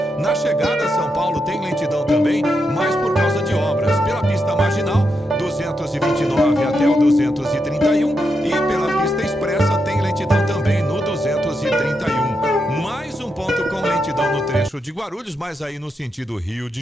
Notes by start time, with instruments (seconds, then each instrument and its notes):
Already playing: harmonium D2 A2, sitar D5
0.26 sitar D5, tabla na
0.63 sitar A#4, tabla ke
0.82 sitar A4
1.00 tabla na
1.36 tabla ke
1.54 tabla te
1.72 sitar D5, tabla te
1.90 tabla te
2.08 sitar D4, tabla ke
2.26 tabla te
2.43 sitar E4, tabla na
2.79 sitar F#4, tabla na
3.16 sitar G4, tabla na, tabla ge
3.51 sitar D5, tabla ge
3.87 sitar A4, tabla na, tabla ge
4.23 sitar D5, tabla ge
4.59 harmonium D2 A2, sitar G4, tabla na, tabla ge
4.95 tabla ge
5.30 sitar D5, tabla na
5.67 tabla na
6.02 sitar E4, tabla na
6.37 sitar D4, tabla ke
6.56 sitar C4
6.73 sitar D4, tabla na
7.10 tabla te
7.45 sitar D5, tabla na
7.81 sitar D4, tabla ke
8.17 sitar E4, tabla na
8.52 sitar F#4, tabla na
8.88 sitar F#4, tabla te
9.00 sitar G4
9.06 tabla te
9.23 sitar D5, tabla ke
9.42 tabla te
9.59 sitar A4, tabla na, tabla ge
9.95 tabla ge
10.30 sitar G4, tabla na, tabla ge
10.65 sitar D5, tabla ge
11.01 sitar D5, tabla na
11.36 sitar D5, tabla na
11.65 sitar C5
11.72 sitar A#4, tabla na
12.06 sitar A4, tabla ke
12.43 sitar G4, tabla na
12.78 tabla te
13.14 tabla te
13.31 tabla te
13.48 sitar A#4, tabla ke
13.66 tabla te
13.83 sitar A4, tabla na
14.19 sitar G4, tabla na
14.54 sitar D5, tabla na, tabla ge